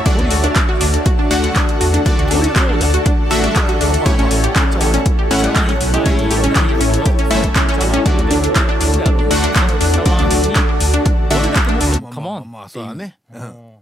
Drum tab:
HH |xxoxx-oxx-oxxxox|xxoxx-oxx-oxxxox|xxoxx-oxx-oxxxox|xxoxx-oxxxoxxxox|
CP |----x-------x---|----x-------x---|----x-------x---|----x-------x---|
BD |o---o---o---o---|o---o---o---o---|o---o---o---o---|o---o---o--oo---|

HH |xxoxx-oxx-oxxxox|xxoxx-oxx-oxxxox|
CP |----x-------x---|----x-------x---|
BD |o---o---o---o---|o---o---o---o---|